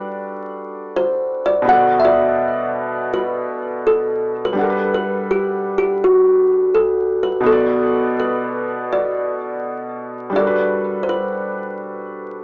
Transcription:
Already playing: felt piano G3 D4 F#4 A4 D5, kalimba B4
0.96 kalimba C5
1.46 kalimba D5
1.62 felt piano B2 B3
1.67 felt piano F#4 A4, kalimba F#5
1.73 felt piano D5
2.00 kalimba E5
2.05 kalimba D5
3.14 kalimba B4
3.87 kalimba A4
4.45 kalimba B4
4.53 felt piano G3 D4
4.58 felt piano A4 F#5
4.64 felt piano A#4
4.70 felt piano B4
4.94 kalimba B4
5.31 kalimba G4
5.78 kalimba G4
6.04 kalimba F#4
6.75 kalimba A4
7.23 kalimba B4
7.40 felt piano B2 B3
7.46 felt piano F#4 A4, kalimba A4
7.52 felt piano D5
8.20 kalimba B4
8.93 kalimba D5
10.30 felt piano G3 D4
10.35 felt piano F#4 A4, kalimba D5
10.41 felt piano A#4
10.47 felt piano B4
11.03 kalimba C5
11.09 kalimba B4

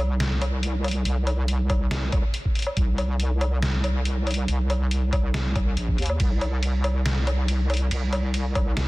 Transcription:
Already playing: wobble bass C2
0.20 snare, closed hi-hat
0.42 closed hi-hat, low woodblock
0.63 closed hi-hat
0.84 closed hi-hat, low woodblock
0.88 closed hi-hat
0.91 closed hi-hat
1.05 wobble bass C2, closed hi-hat
1.27 closed hi-hat, low woodblock
1.48 closed hi-hat
1.70 kick, closed hi-hat, low woodblock
1.91 wobble bass C2, snare, closed hi-hat
2.12 wobble bass C2, kick, closed hi-hat, low woodblock
2.34 closed hi-hat
2.45 kick
2.55 closed hi-hat
2.59 closed hi-hat
2.62 closed hi-hat
2.67 low woodblock
2.77 wobble bass C2, kick, closed hi-hat
2.98 closed hi-hat, low woodblock
3.20 closed hi-hat
3.41 closed hi-hat, low woodblock
3.62 snare, closed hi-hat
3.84 closed hi-hat, low woodblock
4.05 closed hi-hat
4.27 closed hi-hat, low woodblock
4.31 closed hi-hat
4.34 closed hi-hat
4.48 wobble bass C2, closed hi-hat
4.70 closed hi-hat, low woodblock
4.91 closed hi-hat
5.13 kick, closed hi-hat, low woodblock
5.34 snare, closed hi-hat
5.56 kick, closed hi-hat, low woodblock
5.77 wobble bass A#1, closed hi-hat
5.88 kick
5.98 wobble bass D#2, closed hi-hat
6.02 closed hi-hat
6.06 closed hi-hat, low woodblock
6.20 wobble bass C2, kick, closed hi-hat, ride
6.41 closed hi-hat, low woodblock
6.63 closed hi-hat, ride
6.84 closed hi-hat, low woodblock
7.06 snare, closed hi-hat, ride
7.27 closed hi-hat, low woodblock
7.48 closed hi-hat, ride
7.70 closed hi-hat, low woodblock
7.74 closed hi-hat
7.77 closed hi-hat
7.91 wobble bass C2, closed hi-hat, ride
8.13 closed hi-hat, low woodblock
8.34 closed hi-hat, ride
8.55 kick, closed hi-hat, low woodblock
8.77 wobble bass C2, snare, closed hi-hat, ride

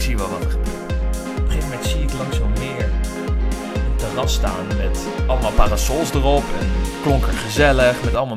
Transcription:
Already playing: detuned saw bass F1, string section G#4 C5 F5 C6, synth pluck C5, riser
0.18 detuned saw bass F1, supersaw synth G#3 C4 F4 G#4 C5, open hi-hat
0.30 grand piano F3 G#3 C4 G#4, snare
0.42 synth pluck A#4, kick
0.54 detuned saw bass F1, supersaw synth G#3 C4 F4 G#4 C5
0.65 grand piano F3 G#3 C4 G#4, snare, open hi-hat
0.90 detuned saw bass F1, supersaw synth G#3 C4 F4 G#4 C5, synth pluck C5, kick, snare
1.01 grand piano F3 G#3 C4 G#4
1.13 open hi-hat
1.25 detuned saw bass F1, supersaw synth G#3 C4 F4 G#4 C5, snare
1.37 synth pluck G#4, kick
1.49 detuned saw bass F1, grand piano F3 G#3 C4 G4, supersaw synth G#3 C4 F4 G#4 C5
1.61 open hi-hat
1.73 detuned saw bass F1, supersaw synth G#3 C4 F4 G#4 D#5
1.84 detuned saw bass F1, grand piano F3 G#3 C4 G#4, supersaw synth G#3 C4 F4 G#4 C5, synth pluck C5, kick, snare
2.09 detuned saw bass F1, supersaw synth G#3 C4 F4 G#4 C5, open hi-hat
2.20 grand piano F3 G#3 C4 G#4, snare
2.32 synth pluck A#4, kick
2.44 detuned saw bass F1, supersaw synth G#3 C4 F4 G#4 C5
2.56 grand piano F3 G#3 C4 G#4, snare, open hi-hat
2.80 detuned saw bass F1, supersaw synth G#3 C4 F4 G#4 C5, synth pluck C5, kick, snare
2.92 grand piano F3 G#3 C4 G#4
3.04 open hi-hat
3.16 detuned saw bass F1, supersaw synth G#3 C4 F4 G#4 C5
3.28 synth pluck G#4, kick
3.39 detuned saw bass F2, grand piano F3 G#3 C4 G4, supersaw synth G#3 C4 F4 G#4 C5
3.52 snare, open hi-hat
3.63 detuned saw bass F1, supersaw synth G#3 C4 F4 G#4 D#5
3.75 detuned saw bass C#2, grand piano F3 A#3 C#4 G#4, supersaw synth A#3 C#4 F4 G#4 A#4, string section C#4 F5 A#5, synth pluck C5, kick, snare
3.99 detuned saw bass C#2, supersaw synth A#3 C#4 F4 G#4 A#4, open hi-hat
4.10 grand piano F3 A#3 C#4 G#4
4.23 synth pluck A#4, kick
4.35 detuned saw bass C#2, supersaw synth A#3 C#4 F4 G#4 A#4
4.46 grand piano F3 A#3 C#4 G#4, snare, open hi-hat
4.71 detuned saw bass C#2, supersaw synth A#3 C#4 F4 G#4 A#4, synth pluck C5, kick, snare
4.82 grand piano F3 A#3 C#4 G#4
4.94 open hi-hat
5.06 detuned saw bass C#2, supersaw synth A#3 C#4 F4 G#4 A#4, snare
5.18 synth pluck A#4, kick
5.30 detuned saw bass C#2, grand piano F3 A#3 C#4 F4, supersaw synth A#3 C#4 F4 G#4 A#4
5.42 snare, open hi-hat
5.54 detuned saw bass C#2, supersaw synth A#3 C#4 F4 G#4 C#5
5.65 detuned saw bass C#2, grand piano F3 A#3 C#4 G#4, supersaw synth A#3 C#4 F4 G#4 A#4, synth pluck C5, kick, snare
5.90 detuned saw bass C#2, supersaw synth A#3 C#4 F4 G#4 A#4, open hi-hat
6.01 grand piano F3 A#3 C#4 G#4, snare
6.13 synth pluck A#4, kick
6.25 detuned saw bass C#2, supersaw synth A#3 C#4 F4 G#4 A#4
6.37 grand piano F3 A#3 C#4 G#4, snare, open hi-hat
6.61 detuned saw bass C#2, supersaw synth A#3 C#4 F4 G#4 A#4, synth pluck C5, kick, snare
6.72 grand piano F3 A#3 C#4 G#4
6.84 grand piano F3 A#3 C#4 A#4, open hi-hat
6.96 grand piano F3 A#3 C#4 G#4
7.09 synth pluck A#4, kick
7.20 detuned saw bass C#2, grand piano F3 A#3 C#4 A#4, supersaw synth A#3 C#4 F4 G#4 C#5
7.32 snare, open hi-hat
7.56 detuned saw bass G#1, grand piano D#3 A#3 C4 G#4, supersaw synth A#3 C4 D#4 G#4 A#4, string section C5 D#5, synth pluck C5, kick, snare
7.80 detuned saw bass G#1, supersaw synth A#3 C4 D#4 G#4 A#4, snare, open hi-hat
7.91 grand piano D#3 A#3 C4 G#4
8.04 synth pluck A#4, kick, snare

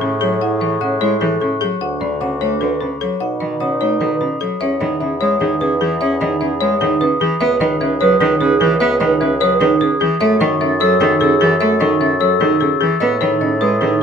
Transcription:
Already playing: bassoon A2, clarinet G#4
0.00 cello C#3, marimba A4, glockenspiel C#6
0.21 cello F#3, marimba G#4, vibraphone C#5
0.41 vibraphone E4, marimba F#5
0.61 cello E3, marimba E5, glockenspiel C#6
0.81 cello C#3, vibraphone C#5, marimba F#5, glockenspiel F#6
1.00 cello G#3, vibraphone E4, marimba C#5
1.21 cello E3, marimba G#4, vibraphone A4, glockenspiel F#6
1.41 cello C#3, marimba A4, glockenspiel C#6
1.61 cello F#3, marimba G#4, vibraphone C#5
1.81 bassoon D2, vibraphone D4, clarinet F#4, marimba F#5
2.01 cello D3, marimba D5, glockenspiel B5
2.21 cello C#3, vibraphone C#5, marimba F#5, glockenspiel D6
2.41 cello A3, vibraphone D4, marimba C#5
2.61 cello D3, marimba A4, vibraphone B4, glockenspiel D6
2.81 cello C#3, marimba B4, glockenspiel B5
3.01 cello F#3, marimba A4, vibraphone C#5
3.20 bassoon B2, vibraphone D#4, clarinet D#4, marimba F#5
3.40 cello D#3, marimba D#5, glockenspiel B5
3.60 cello C#3, vibraphone C#5, marimba F#5, glockenspiel D#6
3.80 cello A3, vibraphone D#4, marimba C#5
4.00 cello D#3, marimba A4, vibraphone B4, glockenspiel D#6
4.21 cello C#3, marimba B4, glockenspiel B5
4.40 cello F#3, marimba A4, vibraphone C#5
4.60 bassoon E2, cello C#4, clarinet G#4, vibraphone C#5, marimba E5
4.81 cello D#3, vibraphone D#4, clarinet G#4, marimba D#5, glockenspiel B5
5.01 cello C#3, clarinet G#4, marimba E5, glockenspiel B5
5.20 cello G#3, clarinet G#4, marimba C#5, vibraphone C#5, glockenspiel D#6
5.40 cello D#3, vibraphone D#4, clarinet G#4, marimba G#4
5.61 cello C#3, clarinet G#4, vibraphone B4, marimba B4, glockenspiel D#6
5.81 cello E3, marimba G#4, clarinet G#4, glockenspiel B5
6.01 cello C#4, clarinet G#4, vibraphone C#5, marimba E5
6.21 cello D#3, vibraphone D#4, clarinet G#4, marimba D#5, glockenspiel B5
6.41 cello C#3, clarinet G#4, marimba E5, glockenspiel B5
6.60 cello G#3, clarinet G#4, marimba C#5, vibraphone C#5, glockenspiel D#6
6.81 cello D#3, vibraphone D#4, clarinet G#4, marimba G#4
7.01 cello C#3, clarinet G#4, vibraphone B4, marimba B4, glockenspiel D#6
7.20 cello E3, marimba G#4, glockenspiel B5
7.41 bassoon C#2, cello B3, vibraphone B4, clarinet B4, marimba E5
7.61 cello D#3, vibraphone D#4, clarinet B4, marimba D#5, glockenspiel B5
7.81 cello C#3, clarinet B4, marimba E5, glockenspiel G#6
8.00 cello F#3, vibraphone B4, clarinet B4, marimba C#5, glockenspiel D#6
8.20 cello D#3, vibraphone D#4, marimba G#4, clarinet B4
8.41 cello C#3, vibraphone G#4, marimba B4, clarinet B4, glockenspiel D#6
8.60 cello E3, marimba G#4, clarinet B4, glockenspiel G#6
8.80 cello B3, vibraphone B4, clarinet B4, marimba E5
9.00 cello D#3, vibraphone D#4, clarinet B4, marimba D#5, glockenspiel B5
9.21 cello C#3, clarinet B4, marimba E5, glockenspiel G#6
9.41 cello F#3, vibraphone B4, clarinet B4, marimba C#5, glockenspiel D#6
9.61 cello D#3, vibraphone D#4, marimba G#4, clarinet B4
9.81 cello C#3, vibraphone G#4, clarinet B4, marimba B4, glockenspiel D#6
10.00 cello E3, marimba G#4, glockenspiel G#6
10.20 bassoon F#2, cello A3, vibraphone A4, clarinet A4, marimba E5
10.40 cello D#3, vibraphone D#4, clarinet A4, marimba D#5, glockenspiel C#6
10.60 cello C#3, clarinet A4, marimba E5, glockenspiel A6
10.80 cello F#3, vibraphone A4, clarinet A4, marimba C#5, glockenspiel E6
11.00 cello D#3, vibraphone D#4, marimba G#4, clarinet A4
11.20 cello C#3, vibraphone G#4, marimba A4, clarinet A4, glockenspiel E6
11.41 cello E3, marimba G#4, clarinet A4, glockenspiel A6
11.60 cello A3, vibraphone A4, clarinet A4, marimba E5
11.80 cello D#3, vibraphone D#4, clarinet A4, marimba D#5, glockenspiel C#6
12.00 cello C#3, clarinet A4, marimba E5, glockenspiel A6
12.20 cello F#3, vibraphone A4, clarinet A4, marimba C#5, glockenspiel E6
12.40 cello D#3, vibraphone D#4, marimba G#4, clarinet A4
12.60 cello C#3, vibraphone G#4, marimba A4, clarinet A4, glockenspiel E6
12.81 cello E3, marimba G#4, glockenspiel A6
13.00 bassoon A2, cello B3, clarinet G#4, vibraphone B4, marimba D#5
13.21 cello D#3, vibraphone D#4, clarinet G#4, marimba C#5, glockenspiel B5
13.41 cello C#3, clarinet G#4, marimba D#5, glockenspiel A6
13.61 cello G#3, clarinet G#4, marimba B4, vibraphone B4, glockenspiel D#6
13.81 cello D#3, vibraphone D#4, marimba G#4, clarinet G#4

